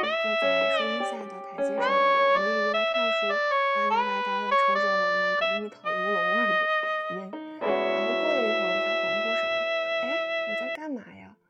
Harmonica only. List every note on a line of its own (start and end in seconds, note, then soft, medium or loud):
0.04 0.81 E5 loud
0.81 1.15 D5 loud
1.81 2.39 C#5 loud
2.37 2.73 D5 loud
2.74 2.93 E5 loud
2.94 3.33 E5 loud
3.31 3.54 D5 loud
3.52 3.90 C#5 medium
3.91 4.48 B4 medium
4.51 4.73 C#5 medium
4.75 5.37 D5 loud
5.41 5.57 E5 medium
5.86 7.28 D#5 medium
7.60 10.75 E5 loud